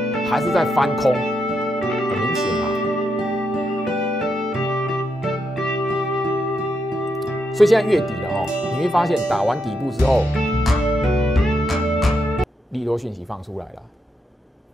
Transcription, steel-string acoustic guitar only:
0.00 1.81 B2 medium
0.00 2.49 A3 medium
0.00 0.12 D4 soft
0.13 0.81 D4 soft
0.47 1.15 G4 medium
0.82 1.48 D4 soft
1.15 3.18 G4 medium
1.49 2.16 D4 medium
1.83 4.54 B2 medium
2.16 2.35 C4 medium
2.35 2.83 D4 soft
2.50 4.62 A3 medium
2.84 3.53 D4 medium
3.19 3.87 G4 medium
3.54 4.20 D4 soft
3.87 5.90 G4 medium
4.21 4.63 D4 medium
4.54 7.26 C3 medium
4.88 5.55 E4 medium
5.23 7.94 G3 medium
5.57 6.23 E4 medium
5.90 6.57 G4 medium
6.24 6.90 E4 medium
6.58 8.62 G4 medium
6.92 7.60 E4 soft
7.27 9.99 C3 medium
7.61 8.29 E4 medium
7.95 10.07 G3 medium
8.29 8.47 D4 soft
8.47 8.96 E4 soft
8.63 9.31 G4 medium
8.97 9.16 D4 soft
9.16 9.65 E4 soft
9.32 10.07 G4 medium
9.66 10.07 E4 medium
10.01 12.44 D3 medium
10.34 11.36 A3 medium
10.69 11.69 D4 medium
11.03 12.37 F#4 medium
11.37 12.04 A3 medium
11.70 12.44 D4 medium
12.06 12.44 A3 medium
12.38 12.44 F#4 medium

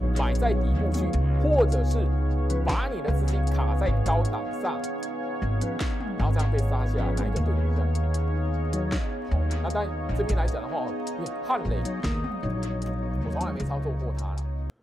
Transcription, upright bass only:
0.00 0.74 A#1 medium
0.74 1.09 D#2 medium
1.14 2.65 C#2 medium
3.08 3.82 C#2 medium
3.86 4.03 G#1 medium
4.06 4.23 G#1 medium
5.42 5.59 G#1 medium
6.19 7.33 G#1 loud
7.36 8.89 D#2 medium
9.31 10.06 D#2 medium
10.09 10.27 A#1 medium
10.30 10.46 A#1 medium
11.65 11.82 A#1 medium
12.04 12.21 D#2 loud
12.43 13.21 A#1 medium
13.21 13.55 D#2 medium
13.60 14.70 C#2 loud

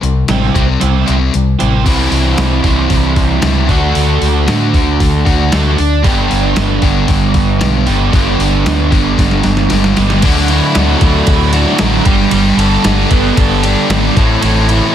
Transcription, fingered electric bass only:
0.02 0.23 C2 medium
0.28 0.48 A1 medium
0.55 0.75 C2 medium
0.82 1.02 C2 medium
1.09 1.28 C2 medium
1.35 1.54 C2 medium
1.61 1.85 A1 medium
1.85 2.11 C2 medium
2.11 2.37 C2 medium
2.38 2.63 C2 medium
2.64 2.89 C2 medium
2.90 3.41 C2 medium
3.43 3.68 C#2 medium
3.69 3.94 D2 medium
3.96 4.21 D2 medium
4.21 4.46 D2 medium
4.48 4.73 A2 medium
4.74 4.99 D2 medium
5.01 5.25 D2 loud
5.27 5.52 D2 medium
5.53 5.78 D2 medium
5.79 6.04 D2 medium
6.05 6.29 G1 medium
6.31 6.56 G1 medium
6.57 6.82 G1 medium
6.82 7.08 G1 medium
7.09 7.59 G1 medium
7.62 7.86 B1 medium
7.87 8.12 G1 medium
8.13 8.38 G1 medium
8.39 8.64 G1 medium
8.66 8.91 D2 medium
8.92 9.17 G1 medium
9.18 9.43 G1 medium
9.45 9.70 G1 medium
9.71 9.96 G1 medium
9.98 10.22 G1 medium
10.23 10.59 D2 loud
10.76 10.93 D2 medium
11.02 11.20 D2 medium
11.27 11.63 D2 loud
11.80 11.98 A1 medium
12.06 12.24 G1 medium
12.31 12.50 G1 medium
12.57 12.75 G1 medium
12.84 13.03 G1 medium
13.11 13.29 G1 medium
13.37 13.73 G1 loud
13.89 14.08 G#1 loud
14.16 14.35 A1 loud
14.43 14.79 A1 medium

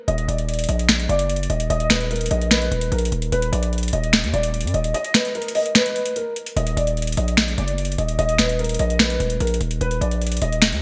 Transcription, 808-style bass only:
0.08 0.27 D#1 loud
0.28 0.67 D#1 loud
0.69 1.08 A#1 loud
1.09 1.48 F#1 loud
1.50 1.69 D#1 loud
1.70 1.90 D#1 loud
1.90 2.29 D#1 loud
2.31 2.70 A#1 loud
2.71 2.91 D#1 loud
2.92 3.11 A#1 loud
3.12 3.31 D#1 loud
3.32 3.52 D#1 loud
3.52 3.91 A#1 loud
3.93 4.25 D#1 loud
4.23 4.33 D#2 loud
4.34 4.66 D#1 loud
4.64 4.74 F#2 loud
4.74 4.94 D#1 loud
6.57 6.76 D#1 loud
6.77 7.16 D#1 loud
7.17 7.56 A#1 loud
7.58 7.97 F#1 loud
7.98 8.18 D#1 loud
8.19 8.38 D#1 loud
8.39 8.78 D#1 loud
8.79 9.18 A#1 loud
9.20 9.40 D#1 loud
9.40 9.60 A#1 loud
9.61 9.80 D#1 loud
9.81 10.00 D#1 loud
10.01 10.40 A#1 loud
10.42 10.74 D#1 loud
10.72 10.81 D#2 loud

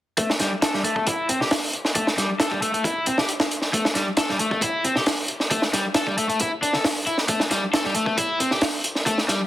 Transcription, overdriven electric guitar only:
0.18 0.29 A3 medium
0.40 0.51 G3 medium
0.63 0.73 A4 medium
0.74 0.83 G3 medium
0.85 0.95 A3 medium
0.96 1.05 A3 medium
1.07 1.28 E4 medium
1.29 1.39 C4 medium
1.40 1.49 G4 medium
1.96 2.07 A3 medium
2.18 2.29 G3 medium
2.40 2.50 A4 medium
2.51 2.60 G3 medium
2.62 2.72 A3 medium
2.74 2.83 A3 medium
2.85 3.06 E4 medium
3.07 3.17 C4 medium
3.19 3.27 G4 medium
3.73 3.84 A3 medium
3.95 4.06 G3 medium
4.18 4.28 A4 medium
4.30 4.38 G3 medium
4.40 4.51 A3 medium
4.52 4.61 A3 medium
4.62 4.84 E4 medium
4.85 4.95 C4 medium
4.96 5.05 G4 medium
5.51 5.62 A3 medium
5.74 5.84 G3 medium
5.96 6.06 A4 medium
6.07 6.16 G3 medium
6.18 6.28 A3 medium
6.29 6.38 A3 medium
6.40 6.50 E4 medium
6.62 6.73 D4 medium
6.74 6.83 A4 medium
7.07 7.16 E4 medium
7.29 7.40 A3 medium
7.51 7.62 G3 medium
7.73 7.84 A4 medium
7.85 7.94 G3 medium
7.96 8.06 A3 medium
8.07 8.16 A3 medium
8.17 8.39 E4 medium
8.40 8.50 C4 medium
8.51 8.60 G4 medium
9.07 9.18 A3 medium
9.29 9.40 G3 medium

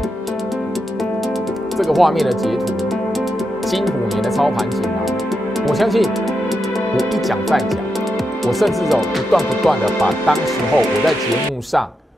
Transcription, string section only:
0.04 11.49 G3 medium
0.04 7.68 C4 medium
0.04 3.84 E4 medium
0.04 7.68 A4 medium
0.04 5.76 C5 medium
3.88 7.68 E4 medium
5.79 7.69 B4 medium
7.72 11.49 D4 medium
7.72 11.49 F4 medium
7.72 11.49 A4 medium
7.72 11.49 C5 medium

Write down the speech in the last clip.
这个画面的截图，金虎年的操盘锦囊，我相信我一讲再讲，我甚至有不断不断的把当时候我在节目上